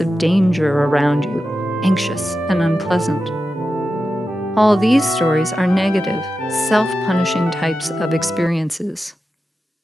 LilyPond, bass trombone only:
\new Staff \with { instrumentName = "Bass trombone" } { \clef bass \time 3/4 \key a \minor \tempo 4 = 85 a,8 a,8 c8 b,8 a,4 | f,8 g,8 a,8 d8 c8 b,8 | g,8 a,8 b,4 g,8 r8 | c8 b,8 c8 d8 e8 g,8 | }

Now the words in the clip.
of danger around you, anxious and unpleasant. All these stories are negative, self punishing types of experiences.